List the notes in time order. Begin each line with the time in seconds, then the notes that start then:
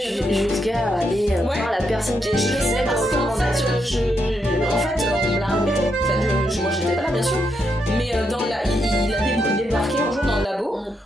0.21 G1 D3 F3 A#3 D4 G4
0.49 D3 F3 A#3 D4 G4
0.74 A#1 D3 F3 A#3 D4 G#4
1.01 D3 F3 A#3 D4 G#4
1.27 D#2 D#3 G3 A#3 D4 G4
1.54 D#3 G3 A#3 D4 G4
1.80 G#1 D#3 F#3 C4 D#4 G#4
2.06 D#3 F#3 C4 D#4 G#4
2.22 D#5
2.33 G1 D3 F3 A#3 D4 G4 G5
2.58 G1 D3 F3 A#3 D4 G4 F5
2.85 A1 D3 F3 A#3 D4 G4 D5
3.01 C5
3.11 A#1 D3 F3 A#3 D4 G4
3.27 A#4
3.37 B1 B2 F#3 A3 D#4 F#4 B4
3.53 C#5
3.66 B2 F#3 A3 D#4 F#4
3.90 F#1 B2 F#3 A3 D#4 F#4
4.17 B2 F#3 A3 D#4 F#4
4.43 A#1 D3 F3 A#3 D4 A4 D5
4.60 F5
4.70 D3 F3 A#3 D4 A4
4.83 F#5 G5
4.95 A#1 D3 F3 A#3 D4 A4 A5
5.13 F5
5.22 A1 D3 F3 A#3 D4 A4
5.48 G1 D3 F3 A#3 D4 G4 E5
5.66 D5
5.75 D3 F3 A#3 D4 G4
5.92 C5
6.01 C2 C3 G3 A#3 E4 G4
6.29 C3 G3 A#3 E4 G4
6.46 E5
6.54 F2 F3 C4 E4 A4 G5
6.81 F3 C4 E4 A4 F5
7.07 C2 F3 C4 E4 A4
7.12 D5
7.25 C5
7.34 F3 C4 E4 A4
7.52 A#4
7.59 A1 D#3 G3 C4 G4 A4
7.65 C5
7.79 D5
7.86 D#3 G3 C4 G4 A4
8.12 D2 D3 A3 C4 F#4 A4
8.39 D3 A3 C4 F#4 A4
8.64 G1 D3 F3 A#3 D4 G4 D5
8.82 F5
8.91 D3 F3 A#3 D4 G4
9.09 G5
9.17 D2 D3 F3 A#3 D4 G4 A5
9.37 G5
9.44 D3 F3 A#3 D4 G4
9.70 D2 D3 F3 C4 D4 G#4 D5
9.89 C5
9.97 D3 F3 C4 D4 G#4
10.15 B4
10.22 G1 D3 F3 B3 D4 G4